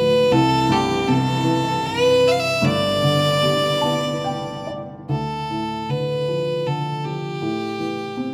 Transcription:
0.00 0.29 D1 medium
0.00 0.28 D2 medium
0.00 0.31 D2 medium
0.00 0.29 A2 medium
0.00 0.34 A2 medium
0.00 0.28 D3 medium
0.00 0.29 F3 medium
0.00 0.31 F3 medium
0.00 0.33 B4 medium
0.32 2.60 C2 medium
0.32 2.62 C2 medium
0.32 5.07 G2 medium
0.32 2.63 E3 medium
0.32 0.73 A4 loud
0.69 2.20 G2 medium
0.69 1.10 G4 medium
1.08 2.60 C3 medium
1.08 1.87 A4 loud
1.44 2.60 E3 medium
1.86 2.29 B4 loud
2.27 2.33 E5 loud
2.31 2.41 F5 medium
2.40 2.66 E5 loud
2.62 5.05 G1 medium
2.62 5.05 G2 medium
2.62 5.08 D3 medium
2.62 5.09 B3 medium
2.62 4.69 D5 loud
3.03 4.64 D3 soft
3.43 5.06 G3 soft
3.81 5.05 B3 medium
3.81 4.22 A5 medium
4.24 4.65 G5 medium
4.67 5.07 D5 medium
5.09 7.38 D2 soft
5.09 5.92 A4 medium
5.50 7.00 A2 soft
5.89 6.65 D3 soft
5.89 6.68 B4 medium
6.28 7.03 F3 soft
6.66 7.40 D3 soft
6.66 7.06 A4 medium
7.04 7.41 F3 soft
7.04 8.33 G4 medium
7.41 8.33 A2 medium
7.79 8.33 E3 soft
8.17 8.33 C4 soft

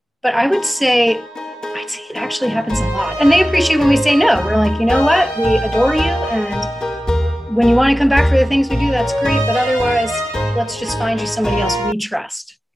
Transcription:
0.52 0.70 D#4 soft
0.52 0.70 G#4 soft
0.52 0.70 C5 medium
0.52 0.70 D#5 medium
1.07 1.24 D#4 soft
1.07 1.24 G#4 soft
1.07 1.25 C5 soft
1.07 1.25 D#5 soft
1.35 1.51 D#4 soft
1.35 1.52 G#4 soft
1.35 1.52 C5 soft
1.35 1.52 D#5 soft
1.62 1.79 D#4 medium
1.62 1.79 G#4 medium
1.62 1.79 C5 medium
1.62 1.79 D#5 medium
2.15 2.33 D#4 soft
2.15 2.33 G#4 soft
2.15 2.33 C5 soft
2.15 2.34 D#5 soft
2.43 2.59 D#4 soft
2.43 2.60 G#4 soft
2.43 2.60 C5 soft
2.43 2.60 D#5 soft
2.69 2.89 G#1 medium
2.69 2.87 D#4 medium
2.69 2.88 G#4 medium
2.69 2.88 C5 medium
2.69 2.98 C5 medium
2.69 2.88 D#5 medium
3.00 3.55 D#5 medium
3.25 3.62 D#2 medium
3.25 3.43 D#4 soft
3.25 3.43 G#4 soft
3.25 3.43 C5 soft
3.25 3.43 D#5 soft
3.54 3.70 D#4 soft
3.54 3.70 G#4 soft
3.54 3.71 C5 soft
3.54 3.80 C#5 medium
3.54 3.71 D#5 soft
3.81 3.99 G#1 medium
3.81 3.98 D#4 medium
3.81 3.98 G#4 medium
3.81 3.98 C5 medium
3.81 4.10 C5 medium
3.81 3.98 D#5 medium
4.11 4.64 D#5 medium
4.35 4.70 D#2 medium
4.35 4.52 D#4 soft
4.35 4.53 G#4 soft
4.35 4.53 C5 medium
4.35 4.53 D#5 soft
4.65 4.80 D#4 soft
4.65 4.80 G#4 soft
4.65 4.80 C5 soft
4.65 4.80 D#5 soft
4.89 5.08 D#2 medium
4.89 5.06 G4 medium
4.89 5.07 A#4 medium
4.89 5.07 D#5 medium
4.89 5.17 D#5 medium
4.89 5.07 G5 medium
5.19 5.72 G5 medium
5.43 5.79 A#1 medium
5.43 5.60 G4 soft
5.43 5.61 A#4 soft
5.43 5.61 D#5 medium
5.43 5.61 G5 medium
5.72 5.88 G4 soft
5.72 5.88 A#4 soft
5.72 5.98 D#5 medium
5.72 5.88 D#5 soft
5.72 5.89 G5 soft
5.98 6.17 D#2 medium
5.98 6.15 G4 medium
5.98 6.15 A#4 medium
5.98 6.26 A#4 medium
5.98 6.15 D#5 medium
5.98 6.15 G5 medium
6.26 6.81 D#5 medium
6.51 6.88 A#1 medium
6.51 6.69 G4 soft
6.51 6.69 A#4 medium
6.51 6.69 D#5 soft
6.51 6.70 G5 soft
6.81 6.97 G4 soft
6.81 6.97 A#4 soft
6.81 6.97 D#5 soft
6.81 6.98 G5 soft
7.07 7.26 D#2 medium
7.07 7.25 G4 medium
7.07 7.25 A#4 medium
7.07 7.25 D#5 medium
7.07 7.25 F5 medium
7.62 7.98 A#1 medium
7.62 7.79 G4 soft
7.62 7.79 A#4 soft
7.62 7.80 D#5 soft
7.62 7.80 F5 soft
8.17 8.35 D#2 medium
8.17 8.34 G4 medium
8.17 8.34 A#4 medium
8.17 8.34 D#5 medium
8.17 8.34 F5 medium
8.70 9.06 A#1 medium
8.70 8.87 G4 soft
8.70 8.87 A#4 soft
8.70 8.88 D#5 soft
8.70 8.88 F5 medium
8.74 8.99 A#4 medium
8.98 9.14 G4 soft
8.98 9.14 A#4 soft
8.98 9.24 C#5 medium
8.98 9.15 D#5 soft
8.98 9.15 F5 soft
9.25 9.43 G#1 medium
9.25 9.42 D#4 medium
9.25 9.42 G#4 medium
9.25 9.42 C5 medium
9.25 9.42 D#5 medium
9.25 9.54 D#5 loud
9.55 10.09 F5 medium
9.79 10.15 D#2 medium
9.79 9.96 D#4 soft
9.79 9.97 G#4 soft
9.79 9.97 C5 soft
9.79 9.97 D#5 medium
10.09 10.33 D#5 medium
10.34 10.53 G#1 medium
10.34 10.51 D#4 medium
10.34 10.51 G#4 medium
10.34 10.51 C5 medium
10.34 10.48 C5 medium
10.34 10.52 D#5 medium
10.63 10.75 A#4 medium
10.79 11.19 G#4 medium
10.88 11.25 A1 medium
10.88 11.05 D#4 soft
10.88 11.06 G#4 soft
10.88 11.06 C5 soft
10.88 11.06 D#5 soft
11.17 11.33 D#4 soft
11.17 11.34 G#4 soft
11.17 11.34 C5 soft
11.17 11.34 D#5 soft
11.44 11.81 A#1 medium
11.44 11.61 F4 medium
11.44 11.92 F4 medium
11.44 11.61 A#4 medium
11.44 11.92 A#4 medium
11.44 11.62 C#5 medium
11.44 11.62 F5 medium

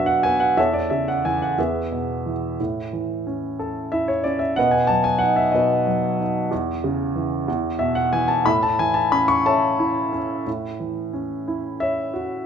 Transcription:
0.00 0.54 B2 medium
0.00 0.21 F#3 soft
0.00 0.24 B3 medium
0.00 0.56 D4 soft
0.00 0.55 F#4 medium
0.00 0.57 E5 medium
0.06 0.24 F#5 medium
0.23 0.57 B3 soft
0.23 0.41 G#5 medium
0.40 0.57 F#5 medium
0.57 1.55 E2 medium
0.57 1.55 A4 medium
0.57 1.55 C#5 medium
0.57 0.74 E5 medium
0.73 0.89 D5 medium
0.90 1.56 C#3 soft
0.90 1.08 E5 medium
1.08 1.25 F#5 medium
1.25 1.57 E3 soft
1.25 1.40 G#5 medium
1.42 1.59 F#5 medium
1.58 2.57 E2 medium
1.58 2.56 G#4 soft
1.58 2.56 B4 soft
1.58 2.30 E5 medium
1.92 2.58 B2 soft
2.26 2.59 E3 soft
2.60 4.54 A2 medium
2.93 4.21 E3 soft
3.27 4.24 C#4 soft
3.59 4.55 A4 soft
3.92 4.56 E4 soft
3.92 4.09 E5 medium
4.08 4.25 C#5 medium
4.24 4.57 C#4 soft
4.24 4.41 D5 medium
4.39 4.57 E5 medium
4.56 5.53 B2 medium
4.56 5.51 B4 medium
4.56 5.50 D#5 medium
4.56 4.74 F#5 medium
4.71 4.89 G#5 medium
4.87 5.85 F#3 soft
4.87 5.05 A5 medium
5.04 5.22 G#5 medium
5.19 6.18 D#4 soft
5.19 5.37 F#5 medium
5.36 5.54 E5 medium
5.52 6.48 B2 medium
5.52 6.47 F#4 soft
5.52 6.48 B4 soft
5.52 6.22 D#5 medium
5.87 6.49 F#3 soft
6.20 6.51 D#4 soft
6.51 7.45 E2 medium
6.84 7.46 C#3 medium
7.16 7.47 E3 medium
7.48 8.42 E2 medium
7.79 8.43 B2 soft
7.79 7.95 E5 medium
7.95 8.11 F#5 medium
8.13 8.44 E3 medium
8.13 8.28 G#5 medium
8.28 8.44 A5 medium
8.46 10.43 A2 medium
8.46 9.42 E5 medium
8.46 8.62 B5 medium
8.63 8.79 A5 medium
8.79 10.09 E3 soft
8.79 8.96 G#5 medium
8.94 9.10 A5 medium
9.12 10.11 C#4 medium
9.12 9.29 B5 medium
9.28 9.46 C#6 medium
9.46 10.44 A4 medium
9.46 10.43 C#5 medium
9.46 10.44 E5 medium
9.46 10.18 A5 medium
9.79 10.45 E4 medium
10.13 10.45 C#4 medium
10.47 12.43 A2 soft
10.80 12.10 E3 soft
11.13 12.43 C#4 soft
11.48 12.44 E4 soft
11.80 12.44 C#5 soft
11.80 12.43 E5 medium
12.14 12.46 F#4 soft

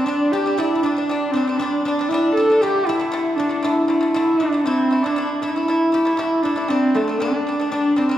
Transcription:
0.00 2.67 G3 medium
0.00 1.33 C4 medium
0.00 0.57 E4 medium
0.00 0.31 G4 medium
0.04 0.27 G3 medium
0.04 0.34 D4 medium
0.04 0.83 D4 medium
0.08 0.28 D4 medium
0.32 0.43 G3 medium
0.32 0.44 D4 medium
0.32 0.60 G4 medium
0.32 2.63 G4 medium
0.46 0.56 G3 medium
0.46 0.56 D4 medium
0.58 0.79 G3 medium
0.58 0.79 D4 medium
0.58 0.75 E4 medium
0.58 0.84 E4 medium
0.75 2.10 E4 medium
0.83 0.94 G3 medium
0.83 1.33 D4 medium
0.83 1.59 D4 medium
0.83 0.95 D4 medium
0.96 1.07 G3 medium
0.96 1.07 D4 medium
1.09 1.30 G3 medium
1.09 1.30 D4 medium
1.32 1.45 G3 medium
1.32 1.59 C4 medium
1.32 4.34 C4 medium
1.37 1.46 D4 medium
1.47 1.58 G3 medium
1.47 1.58 D4 medium
1.57 1.81 G3 medium
1.57 1.82 D4 medium
1.57 1.85 D4 medium
1.62 1.82 D4 medium
1.83 1.96 G3 medium
1.83 2.10 D4 medium
1.83 3.39 D4 medium
1.88 1.97 D4 medium
1.99 2.09 G3 medium
1.99 2.10 D4 medium
2.08 2.32 G3 medium
2.08 2.34 E4 loud
2.08 2.89 E4 medium
2.14 2.33 D4 loud
2.34 2.47 G3 medium
2.34 2.62 A4 medium
2.34 4.56 A4 medium
2.40 2.48 D4 medium
2.50 2.60 G3 medium
2.50 2.61 D4 medium
2.61 2.83 D3 medium
2.61 2.83 A3 medium
2.61 2.88 G4 loud
2.61 4.99 G4 medium
2.87 2.97 D3 medium
2.87 2.99 A3 medium
2.87 3.37 E4 loud
2.87 3.65 E4 medium
3.00 3.10 D3 medium
3.00 3.11 A3 medium
3.12 3.33 D3 medium
3.12 3.34 A3 loud
3.36 3.48 D3 medium
3.36 3.49 A3 medium
3.36 3.66 D4 medium
3.36 4.39 D4 medium
3.49 3.61 D3 medium
3.49 3.61 A3 medium
3.63 3.84 D3 medium
3.63 3.85 A3 loud
3.63 3.87 E4 medium
3.63 4.15 E4 medium
3.88 3.99 D3 medium
3.88 4.00 A3 medium
3.88 4.12 E4 medium
4.01 4.12 D3 medium
4.01 4.13 A3 medium
4.13 4.35 D3 medium
4.13 4.36 A3 loud
4.13 4.39 E4 medium
4.13 5.42 E4 medium
4.38 4.51 D3 medium
4.38 4.66 D4 medium
4.38 5.05 D4 medium
4.42 4.52 A3 medium
4.53 4.63 D3 medium
4.53 4.64 A3 medium
4.64 4.87 A3 medium
4.64 5.04 C4 medium
4.64 6.70 C4 medium
4.64 4.87 E4 medium
4.91 5.02 A3 medium
4.91 5.02 E4 medium
5.02 5.15 A3 medium
5.02 5.43 D4 medium
5.02 6.45 D4 medium
5.02 5.16 E4 medium
5.16 5.37 A3 medium
5.16 5.38 E4 medium
5.41 5.53 A3 medium
5.41 6.15 E4 medium
5.41 6.18 E4 medium
5.41 5.54 E4 medium
5.56 5.66 A3 medium
5.56 5.67 E4 medium
5.68 5.89 A3 medium
5.68 5.90 E4 medium
5.92 6.03 A3 medium
5.92 6.04 E4 medium
5.92 8.17 G4 medium
6.05 6.16 A3 medium
6.05 6.17 E4 medium
6.16 6.39 A3 medium
6.16 6.44 E4 medium
6.16 8.17 E4 medium
6.16 6.40 E4 medium
6.42 6.55 A3 medium
6.42 6.70 D4 medium
6.42 7.21 D4 medium
6.42 6.55 E4 medium
6.56 6.67 A3 medium
6.56 6.68 E4 medium
6.68 6.90 G3 medium
6.68 6.97 C4 loud
6.68 7.97 C4 medium
6.68 6.91 D4 medium
6.94 7.06 G3 medium
6.94 7.20 A3 medium
6.94 8.17 A3 medium
6.94 7.07 D4 medium
7.08 7.19 G3 medium
7.08 7.19 D4 medium
7.19 7.42 G3 medium
7.19 7.68 D4 medium
7.19 7.71 D4 medium
7.19 7.42 D4 loud
7.47 7.57 G3 medium
7.47 7.58 D4 medium
7.60 7.70 G3 medium
7.60 7.71 D4 medium
7.69 7.93 G3 medium
7.69 7.98 D4 medium
7.69 8.17 D4 medium
7.73 7.94 D4 medium
7.96 8.08 G3 medium
7.96 8.17 C4 medium
7.96 8.08 D4 medium
8.09 8.17 G3 medium
8.09 8.17 D4 medium

